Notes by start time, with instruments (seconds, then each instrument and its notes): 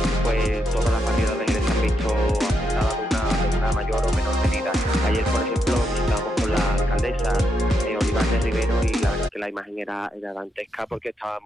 Already playing: 808-style bass F1, supersaw synth F3 F4 G#4 D#5 F5, harp D#4 F4 G#4 A#4 C5 D#5, soft synth lead C5
0.04 harp G4, snare, closed hi-hat
0.16 harp D#5
0.25 harp D#4, closed hi-hat
0.36 harp C5, soft synth lead C5
0.45 harp G4, kick, closed hi-hat
0.57 harp D#4
0.66 harp G#4, soft synth lead A#4, closed hi-hat
0.71 closed hi-hat
0.77 harp F4, closed hi-hat
0.82 closed hi-hat
0.86 808-style bass A#1, supersaw synth A#3 F4 C5 C#5 G#5, harp F4, kick, closed hi-hat
0.97 soft synth lead G#4, harp F5
1.06 harp C5, closed hi-hat
1.18 808-style bass A#1, supersaw synth A#3 F4 C5 C#5 C6, soft synth lead G4, harp G#4, kick, snare
1.27 harp A#4, closed hi-hat
1.38 harp C5
1.47 soft synth lead G4, harp C5, kick, snare, closed hi-hat
1.51 closed hi-hat
1.54 closed hi-hat
1.58 808-style bass A#1, supersaw synth A#3 F4 C5 C#5 G5, harp G#4
1.68 harp A#4, snare, closed hi-hat
1.79 harp F5
1.88 harp F4, soft synth lead G#4, kick, closed hi-hat
1.99 harp C#5, snare
2.09 harp A#4, closed hi-hat
2.20 harp F4
2.29 harp G#4, kick, closed hi-hat
2.35 closed hi-hat
2.40 harp F4, snare, closed hi-hat
2.45 closed hi-hat
2.49 808-style bass F1, supersaw synth F3 F4 G#4 D#5 G5, harp D#4, soft synth lead F5, kick, closed hi-hat
2.61 harp D#5
2.70 harp G#4, closed hi-hat
2.81 808-style bass F1, supersaw synth F3 F4 G#4 D#5 A#5, harp F4, kick
2.90 harp G4, soft synth lead G5, closed hi-hat
3.02 harp G#4
3.11 kick, snare, closed hi-hat
3.14 closed hi-hat
3.18 closed hi-hat
3.22 808-style bass F1, supersaw synth F3 F4 G#4 D#5 F5, harp F4, soft synth lead G5
3.31 harp G4, snare, closed hi-hat
3.42 harp D#5
3.52 harp D#4, closed hi-hat
3.63 harp C5, soft synth lead G5
3.72 harp G4, kick, closed hi-hat
3.83 harp D#4
3.92 harp G#4, soft synth lead D#5, closed hi-hat
3.98 closed hi-hat
4.03 harp F4, closed hi-hat
4.08 closed hi-hat
4.13 808-style bass C2, supersaw synth C4 C5 D#5 G5 A#5, harp D#4, kick, closed hi-hat, noise sweep
4.24 soft synth lead C#5, harp G5
4.33 harp C5, closed hi-hat
4.44 808-style bass C2, supersaw synth C4 C5 D#5 G5 A#5, harp G4, soft synth lead C5, kick, snare
4.54 harp A#4, closed hi-hat
4.65 harp C5
4.74 soft synth lead A#4, harp C5, kick, snare, closed hi-hat
4.78 closed hi-hat
4.81 closed hi-hat
4.85 808-style bass C2, supersaw synth C4 C5 D#5 G5 A#5, harp G4
4.94 harp A#4, snare, closed hi-hat
5.06 harp G5
5.15 harp G4, soft synth lead A#4, kick, closed hi-hat
5.26 808-style bass C2, supersaw synth C4 C5 D#5 G5 C6, harp A#4, snare
5.35 harp C5, closed hi-hat
5.46 harp C5
5.56 harp G4, kick, closed hi-hat
5.61 closed hi-hat
5.67 808-style bass C2, supersaw synth C4 C5 D#5 G5 A#5, harp C5, snare, closed hi-hat
5.72 closed hi-hat
5.76 808-style bass F1, supersaw synth F3 F4 G#4 D#5 G5, harp D#4, soft synth lead C5, kick, closed hi-hat, crash
5.87 harp D#5
5.96 harp G#4, closed hi-hat
6.08 808-style bass F1, supersaw synth F3 F4 G#4 D#5 A#5, harp F4, kick
6.17 harp G4, soft synth lead C5, closed hi-hat
6.28 harp G#4
6.37 harp G#4, kick, snare, closed hi-hat
6.41 closed hi-hat
6.44 closed hi-hat
6.48 808-style bass F1, supersaw synth F3 F4 G#4 D#5 F5, harp F4, soft synth lead C5
6.58 harp G4, snare, closed hi-hat
6.69 harp D#5
6.78 harp D#4, closed hi-hat
6.89 soft synth lead C5, harp C5
6.99 harp G4, kick, closed hi-hat
7.10 harp D#4
7.19 harp G#4, soft synth lead A#4, closed hi-hat
7.25 closed hi-hat
7.30 harp F4, closed hi-hat
7.35 closed hi-hat
7.39 808-style bass A#1, supersaw synth A#3 F4 C5 C#5 G#5, harp F4, kick, closed hi-hat
7.50 soft synth lead G#4, harp F5
7.60 harp C5, closed hi-hat
7.71 808-style bass A#1, supersaw synth A#3 F4 C5 C#5 C6, soft synth lead G4, harp G#4, kick, snare
7.80 harp A#4, closed hi-hat
7.91 harp C5
8.00 soft synth lead G4, kick, snare, closed hi-hat
8.04 closed hi-hat
8.08 closed hi-hat
8.12 808-style bass A#1, supersaw synth A#3 F4 C5 C#5 G5, harp G#4
8.21 harp A#4, snare, closed hi-hat
8.32 harp F5
8.41 harp F4, soft synth lead G#4, kick, closed hi-hat
8.52 harp C#5, snare
8.62 harp A#4, closed hi-hat
8.73 harp F4
8.82 harp G#4, kick, closed hi-hat
8.88 closed hi-hat
8.93 harp F4, snare, closed hi-hat
8.98 closed hi-hat
9.02 808-style bass F1, supersaw synth F3 F4 G#4 D#5 G5, harp D#4, soft synth lead D#5, kick, closed hi-hat
9.14 harp D#5
9.23 harp G#4, closed hi-hat